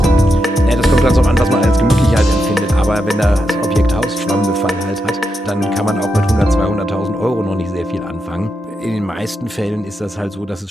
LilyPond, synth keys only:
\new Staff \with { instrumentName = "Synth keys" } { \time 4/4 \key d \dorian \tempo 4 = 113 << { r2 r8 g''8 e''8 d''8 | r1 | r2. g''8 d''8 | r1 |
r1 | } \\ { <g d' e' b'>4 r8 <g d' e' b'>8. r8 <g d' e' b'>8. r8 | <f d' e' c''>4~ <f d' e' c''>16 r4 r16 <f d' e' c''>4 r8 | <g d' f' b'>4~ <g d' f' b'>16 r4 r16 <g d' f' g'>4 r8 | <f d' e' c''>1~ |
<f d' e' c''>1 | } >> }